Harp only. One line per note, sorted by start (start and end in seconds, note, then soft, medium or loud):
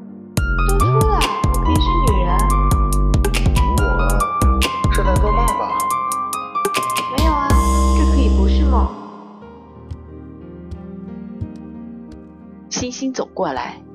0.37 1.47 F6 loud
0.58 0.86 D#6 medium
0.80 2.02 D6 medium
1.22 1.71 C6 medium
1.65 1.92 B5 medium
1.86 2.14 C6 medium
2.08 2.35 B5 loud
2.29 3.62 C6 medium
2.50 3.72 D6 medium
3.56 4.69 B5 medium
3.78 4.88 F6 loud
3.99 4.26 D#6 medium
4.20 5.42 D6 medium
4.63 5.11 C6 medium
5.05 5.32 B5 medium
5.26 5.54 C6 medium
5.48 5.75 B5 loud
5.69 6.75 C6 medium
5.90 6.39 D6 medium
6.33 6.61 D#6 medium
6.55 7.77 D6 medium
6.75 7.18 C6 medium
7.18 7.50 C6 medium
7.50 8.81 C6 medium